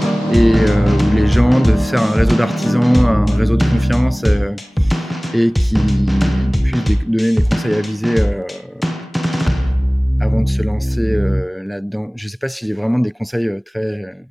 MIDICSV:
0, 0, Header, 1, 6, 480
1, 0, Start_track
1, 0, Key_signature, -3, "minor"
1, 0, Tempo, 652174
1, 1207, Time_signature, 4, 2, 24, 8
1, 9385, End_track
2, 0, Start_track
2, 0, Title_t, "Harp"
2, 0, Program_c, 0, 46
2, 0, Note_on_c, 0, 60, 71
2, 0, Note_on_c, 0, 63, 77
2, 0, Note_on_c, 0, 65, 68
2, 9, Note_on_c, 0, 58, 77
2, 145, Note_off_c, 0, 60, 0
2, 148, Note_on_c, 0, 60, 95
2, 248, Note_off_c, 0, 60, 0
2, 250, Note_on_c, 0, 60, 78
2, 387, Note_off_c, 0, 65, 0
2, 390, Note_on_c, 0, 65, 72
2, 488, Note_off_c, 0, 63, 0
2, 491, Note_on_c, 0, 63, 73
2, 625, Note_off_c, 0, 60, 0
2, 628, Note_on_c, 0, 60, 78
2, 728, Note_off_c, 0, 58, 0
2, 731, Note_on_c, 0, 58, 74
2, 866, Note_off_c, 0, 63, 0
2, 868, Note_on_c, 0, 63, 70
2, 968, Note_off_c, 0, 58, 0
2, 971, Note_on_c, 0, 58, 71
2, 1104, Note_off_c, 0, 60, 0
2, 1107, Note_on_c, 0, 60, 102
2, 2247, Note_off_c, 0, 65, 0
2, 2858, Note_off_c, 0, 63, 0
2, 3315, Note_off_c, 0, 60, 0
2, 3337, Note_off_c, 0, 58, 0
2, 9385, End_track
3, 0, Start_track
3, 0, Title_t, "Reed electric piano"
3, 0, Program_c, 1, 4
3, 0, Control_c, 1, 64, 127
3, 0, Note_on_c, 1, 51, 92
3, 0, Note_on_c, 1, 55, 75
3, 0, Note_on_c, 1, 58, 74
3, 0, Note_on_c, 1, 74, 90
3, 8, Note_off_c, 1, 55, 0
3, 8, Note_on_c, 1, 55, 80
3, 25, Note_off_c, 1, 58, 0
3, 25, Note_on_c, 1, 58, 82
3, 40, Note_off_c, 1, 74, 0
3, 40, Note_on_c, 1, 74, 104
3, 1175, Note_off_c, 1, 51, 0
3, 1183, Note_off_c, 1, 55, 0
3, 1188, Note_on_c, 1, 51, 80
3, 1192, Note_off_c, 1, 58, 0
3, 1199, Note_off_c, 1, 74, 0
3, 1206, Note_on_c, 1, 55, 79
3, 1221, Note_on_c, 1, 58, 76
3, 1238, Note_on_c, 1, 74, 89
3, 1893, Note_off_c, 1, 51, 0
3, 1902, Note_off_c, 1, 55, 0
3, 1907, Note_on_c, 1, 51, 86
3, 1910, Note_off_c, 1, 58, 0
3, 1918, Note_off_c, 1, 74, 0
3, 1922, Note_on_c, 1, 55, 84
3, 1939, Note_on_c, 1, 58, 81
3, 1955, Note_on_c, 1, 62, 100
3, 3093, Note_off_c, 1, 51, 0
3, 3100, Note_off_c, 1, 55, 0
3, 3109, Note_off_c, 1, 58, 0
3, 3117, Note_off_c, 1, 62, 0
3, 3136, Control_c, 1, 64, 0
3, 9385, End_track
4, 0, Start_track
4, 0, Title_t, "Detuned saw bass"
4, 0, Program_c, 2, 39
4, 391, Note_on_c, 2, 34, 87
4, 478, Note_off_c, 2, 34, 0
4, 492, Note_on_c, 2, 34, 78
4, 631, Note_on_c, 2, 36, 104
4, 642, Note_off_c, 2, 34, 0
4, 951, Note_off_c, 2, 36, 0
4, 972, Note_on_c, 2, 36, 93
4, 1091, Note_off_c, 2, 36, 0
4, 1211, Note_on_c, 2, 36, 94
4, 1331, Note_off_c, 2, 36, 0
4, 1588, Note_on_c, 2, 31, 82
4, 1676, Note_off_c, 2, 31, 0
4, 2308, Note_on_c, 2, 34, 88
4, 2396, Note_off_c, 2, 34, 0
4, 2411, Note_on_c, 2, 34, 77
4, 2551, Note_on_c, 2, 36, 102
4, 2562, Note_off_c, 2, 34, 0
4, 2870, Note_off_c, 2, 36, 0
4, 2890, Note_on_c, 2, 36, 89
4, 3010, Note_off_c, 2, 36, 0
4, 3129, Note_on_c, 2, 36, 99
4, 3250, Note_off_c, 2, 36, 0
4, 3507, Note_on_c, 2, 31, 84
4, 3596, Note_off_c, 2, 31, 0
4, 4228, Note_on_c, 2, 36, 86
4, 4316, Note_off_c, 2, 36, 0
4, 4329, Note_on_c, 2, 36, 78
4, 4449, Note_off_c, 2, 36, 0
4, 4465, Note_on_c, 2, 36, 93
4, 4787, Note_off_c, 2, 36, 0
4, 4809, Note_on_c, 2, 36, 95
4, 4930, Note_off_c, 2, 36, 0
4, 6964, Note_on_c, 2, 36, 91
4, 8376, Note_off_c, 2, 36, 0
4, 9385, End_track
5, 0, Start_track
5, 0, Title_t, "Downlifter"
5, 0, Program_c, 3, 103
5, 0, Note_on_c, 3, 60, 69
5, 3129, Note_off_c, 3, 60, 0
5, 9385, End_track
6, 0, Start_track
6, 0, Title_t, "Drums"
6, 12, Note_on_c, 9, 42, 65
6, 19, Note_on_c, 9, 38, 36
6, 86, Note_off_c, 9, 42, 0
6, 93, Note_off_c, 9, 38, 0
6, 251, Note_on_c, 9, 42, 77
6, 252, Note_on_c, 9, 36, 100
6, 325, Note_off_c, 9, 36, 0
6, 325, Note_off_c, 9, 42, 0
6, 398, Note_on_c, 9, 38, 50
6, 472, Note_off_c, 9, 38, 0
6, 492, Note_on_c, 9, 42, 63
6, 566, Note_off_c, 9, 42, 0
6, 636, Note_on_c, 9, 38, 40
6, 709, Note_off_c, 9, 38, 0
6, 731, Note_on_c, 9, 42, 78
6, 738, Note_on_c, 9, 38, 102
6, 805, Note_off_c, 9, 42, 0
6, 811, Note_off_c, 9, 38, 0
6, 971, Note_on_c, 9, 36, 88
6, 973, Note_on_c, 9, 42, 63
6, 1045, Note_off_c, 9, 36, 0
6, 1046, Note_off_c, 9, 42, 0
6, 1116, Note_on_c, 9, 38, 49
6, 1190, Note_off_c, 9, 38, 0
6, 1211, Note_on_c, 9, 36, 104
6, 1212, Note_on_c, 9, 42, 86
6, 1285, Note_off_c, 9, 36, 0
6, 1285, Note_off_c, 9, 42, 0
6, 1451, Note_on_c, 9, 46, 80
6, 1524, Note_off_c, 9, 46, 0
6, 1588, Note_on_c, 9, 36, 87
6, 1662, Note_off_c, 9, 36, 0
6, 1690, Note_on_c, 9, 42, 80
6, 1696, Note_on_c, 9, 38, 106
6, 1763, Note_off_c, 9, 42, 0
6, 1770, Note_off_c, 9, 38, 0
6, 1834, Note_on_c, 9, 38, 38
6, 1908, Note_off_c, 9, 38, 0
6, 1930, Note_on_c, 9, 42, 61
6, 2003, Note_off_c, 9, 42, 0
6, 2075, Note_on_c, 9, 38, 44
6, 2148, Note_off_c, 9, 38, 0
6, 2168, Note_on_c, 9, 42, 78
6, 2170, Note_on_c, 9, 36, 98
6, 2242, Note_off_c, 9, 42, 0
6, 2243, Note_off_c, 9, 36, 0
6, 2409, Note_on_c, 9, 42, 61
6, 2482, Note_off_c, 9, 42, 0
6, 2649, Note_on_c, 9, 42, 79
6, 2656, Note_on_c, 9, 38, 108
6, 2723, Note_off_c, 9, 42, 0
6, 2730, Note_off_c, 9, 38, 0
6, 2889, Note_on_c, 9, 42, 64
6, 2963, Note_off_c, 9, 42, 0
6, 3129, Note_on_c, 9, 36, 92
6, 3129, Note_on_c, 9, 42, 83
6, 3203, Note_off_c, 9, 36, 0
6, 3203, Note_off_c, 9, 42, 0
6, 3370, Note_on_c, 9, 42, 66
6, 3443, Note_off_c, 9, 42, 0
6, 3508, Note_on_c, 9, 36, 85
6, 3581, Note_off_c, 9, 36, 0
6, 3609, Note_on_c, 9, 42, 78
6, 3615, Note_on_c, 9, 38, 109
6, 3682, Note_off_c, 9, 42, 0
6, 3689, Note_off_c, 9, 38, 0
6, 3755, Note_on_c, 9, 38, 39
6, 3829, Note_off_c, 9, 38, 0
6, 3849, Note_on_c, 9, 42, 59
6, 3855, Note_on_c, 9, 38, 35
6, 3922, Note_off_c, 9, 42, 0
6, 3929, Note_off_c, 9, 38, 0
6, 4088, Note_on_c, 9, 42, 75
6, 4089, Note_on_c, 9, 36, 94
6, 4162, Note_off_c, 9, 42, 0
6, 4163, Note_off_c, 9, 36, 0
6, 4235, Note_on_c, 9, 38, 51
6, 4308, Note_off_c, 9, 38, 0
6, 4330, Note_on_c, 9, 42, 60
6, 4403, Note_off_c, 9, 42, 0
6, 4472, Note_on_c, 9, 38, 40
6, 4546, Note_off_c, 9, 38, 0
6, 4568, Note_on_c, 9, 42, 74
6, 4575, Note_on_c, 9, 38, 103
6, 4642, Note_off_c, 9, 42, 0
6, 4649, Note_off_c, 9, 38, 0
6, 4809, Note_on_c, 9, 36, 84
6, 4810, Note_on_c, 9, 42, 62
6, 4883, Note_off_c, 9, 36, 0
6, 4883, Note_off_c, 9, 42, 0
6, 4954, Note_on_c, 9, 38, 47
6, 5028, Note_off_c, 9, 38, 0
6, 5049, Note_on_c, 9, 36, 100
6, 5050, Note_on_c, 9, 42, 78
6, 5123, Note_off_c, 9, 36, 0
6, 5124, Note_off_c, 9, 42, 0
6, 5289, Note_on_c, 9, 46, 74
6, 5363, Note_off_c, 9, 46, 0
6, 5426, Note_on_c, 9, 36, 84
6, 5500, Note_off_c, 9, 36, 0
6, 5527, Note_on_c, 9, 42, 78
6, 5534, Note_on_c, 9, 38, 97
6, 5601, Note_off_c, 9, 42, 0
6, 5607, Note_off_c, 9, 38, 0
6, 5674, Note_on_c, 9, 38, 37
6, 5747, Note_off_c, 9, 38, 0
6, 5769, Note_on_c, 9, 42, 59
6, 5842, Note_off_c, 9, 42, 0
6, 5915, Note_on_c, 9, 38, 40
6, 5989, Note_off_c, 9, 38, 0
6, 6008, Note_on_c, 9, 36, 87
6, 6009, Note_on_c, 9, 42, 73
6, 6082, Note_off_c, 9, 36, 0
6, 6083, Note_off_c, 9, 42, 0
6, 6249, Note_on_c, 9, 42, 61
6, 6323, Note_off_c, 9, 42, 0
6, 6489, Note_on_c, 9, 42, 73
6, 6496, Note_on_c, 9, 38, 99
6, 6563, Note_off_c, 9, 42, 0
6, 6569, Note_off_c, 9, 38, 0
6, 6728, Note_on_c, 9, 42, 61
6, 6735, Note_on_c, 9, 38, 76
6, 6796, Note_off_c, 9, 42, 0
6, 6796, Note_on_c, 9, 42, 54
6, 6803, Note_off_c, 9, 38, 0
6, 6803, Note_on_c, 9, 38, 80
6, 6866, Note_off_c, 9, 42, 0
6, 6866, Note_on_c, 9, 42, 59
6, 6872, Note_off_c, 9, 38, 0
6, 6872, Note_on_c, 9, 38, 78
6, 6917, Note_off_c, 9, 42, 0
6, 6917, Note_on_c, 9, 42, 58
6, 6923, Note_off_c, 9, 38, 0
6, 6923, Note_on_c, 9, 38, 77
6, 6966, Note_on_c, 9, 43, 86
6, 6973, Note_off_c, 9, 38, 0
6, 6973, Note_on_c, 9, 38, 89
6, 6990, Note_off_c, 9, 42, 0
6, 7040, Note_off_c, 9, 43, 0
6, 7046, Note_off_c, 9, 38, 0
6, 9385, End_track
0, 0, End_of_file